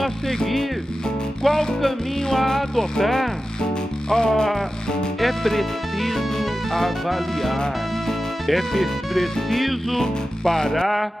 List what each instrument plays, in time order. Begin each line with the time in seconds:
0.03 low conga
0.08 fingered electric bass A1, high conga, long guiro
0.25 high conga
0.40 upright piano C#4 E4 A4, high conga, short guiro
0.56 short guiro
0.71 fingered electric bass E2, high conga, long guiro
0.88 fingered electric bass E2, high conga
1.03 fingered electric bass C#2, upright piano C#4 E4 A4, high conga, short guiro
1.20 short guiro
1.35 fingered electric bass A1, high conga, long guiro
1.52 high conga
1.67 upright piano C#4 E4 B4, high conga, short guiro
1.83 short guiro
1.99 fingered electric bass E2, high conga, long guiro
2.15 fingered electric bass E2, high conga
2.31 fingered electric bass C#2, upright piano C#4 E4 A4, high conga, low conga, short guiro
2.47 short guiro
2.63 fingered electric bass D2, high conga, long guiro
2.95 upright piano D4 F#4 A4, high conga, short guiro
3.12 short guiro
3.27 fingered electric bass A1, high conga, long guiro
3.43 fingered electric bass A1
3.59 fingered electric bass F#2, upright piano D4 F#4 A4, high conga, short guiro
3.76 short guiro
3.91 fingered electric bass D2, high conga, long guiro
4.23 upright piano D4 F#4 A4, high conga, short guiro
4.39 short guiro
4.55 fingered electric bass A1, high conga, long guiro
4.71 fingered electric bass A1
4.87 fingered electric bass F#2, upright piano D4 F#4 A4, low conga, short guiro
5.03 low conga, short guiro
5.19 fingered electric bass A1, transistor combo organ E4, high conga, long guiro
5.35 high conga
5.51 upright piano C#4 E4 A4, high conga, short guiro
5.67 short guiro
5.83 fingered electric bass E2, transistor combo organ A4, high conga, long guiro
6.00 transistor combo organ B4
6.15 fingered electric bass C#2, upright piano C#4 E4 A4, transistor combo organ C#5, high conga, short guiro
6.31 short guiro
6.47 fingered electric bass A1, transistor combo organ B4, high conga, long guiro
6.64 transistor combo organ A4, high conga, low conga
6.79 upright piano C#4 E4 A4, high conga, short guiro
6.95 transistor combo organ F#4, short guiro
7.11 fingered electric bass E2, transistor combo organ E4, high conga, long guiro
7.28 transistor combo organ E4, high conga
7.43 fingered electric bass C#2, upright piano C#4 E4 A4, high conga, low conga, short guiro
7.59 short guiro
7.75 fingered electric bass A1, transistor combo organ E4, high conga, long guiro
7.91 high conga
8.06 upright piano C#4 E4 A4, high conga, short guiro
8.24 short guiro
8.39 fingered electric bass E2, transistor combo organ A4, high conga, long guiro
8.56 transistor combo organ B4, high conga
8.71 fingered electric bass C#2, upright piano C#4 E4 A4, high conga, short guiro
8.88 short guiro
9.03 fingered electric bass A1, transistor combo organ C#5, high conga, long guiro
9.20 low conga
9.35 upright piano C#4 E4 G#4, transistor combo organ A4, high conga, short guiro
9.51 short guiro
9.67 fingered electric bass E2, high conga, long guiro
9.84 high conga
9.99 fingered electric bass C#2, upright piano C#4 E4 A4, high conga, low conga, short guiro
10.15 short guiro
10.31 fingered electric bass A1, high conga, long guiro
10.63 upright piano C#4 E4 A4, high conga, short guiro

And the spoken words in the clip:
a seguir, qual caminho a adotar, ah, é preciso avaliar, é preciso parar